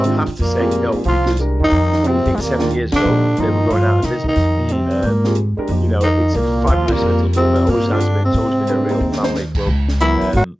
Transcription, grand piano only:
0.04 0.24 D#3 medium
0.04 0.24 G#3 medium
0.04 0.25 D4 soft
0.04 0.25 F4 medium
0.59 1.02 C4 medium
0.59 1.03 F4 medium
0.59 1.02 G4 medium
0.59 1.03 G#4 medium
1.39 1.58 G#3 medium
1.39 1.58 D4 medium
1.39 1.59 G4 medium
1.39 1.59 A#4 medium
2.06 2.55 C4 soft
2.06 2.56 F4 soft
2.06 2.55 G4 medium
2.06 2.56 G#4 medium
2.59 2.70 D#3 medium
2.59 2.70 G#3 medium
2.59 2.70 D4 medium
2.59 2.70 F4 medium
3.04 3.23 F3 medium
3.04 3.23 A#3 medium
3.04 3.24 D#4 medium
3.04 3.24 G4 medium
3.38 3.57 F3 medium
3.38 3.57 A#3 soft
3.38 3.57 D#4 soft
3.38 3.58 F4 medium
5.25 5.35 G3 medium
5.25 5.35 C4 medium
5.25 5.36 F4 medium
5.25 5.36 G#4 medium
5.57 5.68 G#3 medium
5.57 5.69 D4 medium
5.57 5.69 G4 medium
5.57 5.69 A#4 medium
5.70 5.89 F3 soft
5.70 5.89 A#3 soft
5.70 5.90 D#4 soft
5.70 5.90 G4 medium
6.91 7.33 G3 medium
6.91 7.34 C4 medium
6.91 7.34 F4 medium
6.91 7.34 A#4 medium
7.35 7.85 G3 medium
7.35 7.86 C4 soft
7.35 7.86 F4 medium
7.35 7.86 A#4 medium
7.90 8.01 G3 medium
7.90 8.01 C4 medium
7.90 8.01 F4 medium
7.90 8.02 G4 medium
8.68 8.87 A3 medium
8.68 8.88 D4 soft
8.68 8.88 G4 soft
8.68 8.88 B4 medium
8.90 9.18 A#3 medium
8.90 9.19 D#4 medium
8.90 9.19 G#4 medium
8.90 9.19 C5 medium
9.23 9.33 A#3 medium
9.23 9.33 D#4 medium
9.23 9.33 G#4 medium
9.23 9.34 C5 medium
10.00 10.44 F#3 medium
10.00 10.44 B3 medium
10.00 10.44 E4 medium
10.00 10.44 A#4 medium

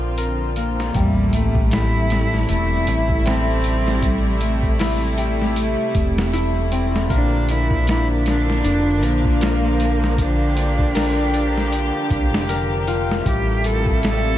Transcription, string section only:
0.00 0.91 D3 medium
0.00 0.91 F3 medium
0.00 0.92 C4 medium
0.00 0.91 F4 medium
0.94 7.06 C3 medium
0.94 7.06 G3 medium
0.94 7.06 A3 medium
0.94 7.06 E4 medium
7.10 13.22 D3 medium
7.10 13.22 F3 medium
7.10 13.21 A#3 medium
7.10 10.15 D4 medium
10.18 13.23 G4 loud
13.25 14.37 C3 medium
13.25 14.37 G3 medium
13.25 14.37 A3 medium
13.25 14.37 E4 medium

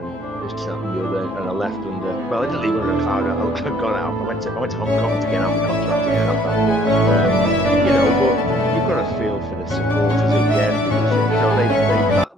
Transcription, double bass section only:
0.02 1.18 A1 medium
1.21 2.40 G#1 medium
2.40 2.78 F1 medium
2.81 3.21 E1 medium
3.22 3.62 E1 medium
3.62 4.66 A1 medium
4.86 5.22 A1 medium
5.27 5.63 A1 loud
5.67 6.02 A1 loud
6.07 6.42 A1 loud
6.47 6.81 A1 loud
6.86 7.21 A1 loud
7.26 8.42 F#1 loud
8.47 9.48 E1 medium
9.70 10.86 A1 medium
10.90 11.69 A1 loud
11.70 12.10 G#1 loud
12.09 12.24 F#1 loud

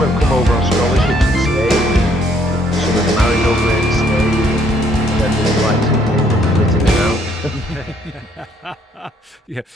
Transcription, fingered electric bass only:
0.00 0.18 F1 loud
0.22 0.45 D1 medium
0.47 0.93 F1 loud
0.96 1.19 D1 medium
1.21 1.44 C2 medium
1.46 1.69 D1 medium
1.70 1.93 D1 medium
1.96 3.16 F1 medium
3.20 6.78 D1 medium
6.87 7.08 D1 medium

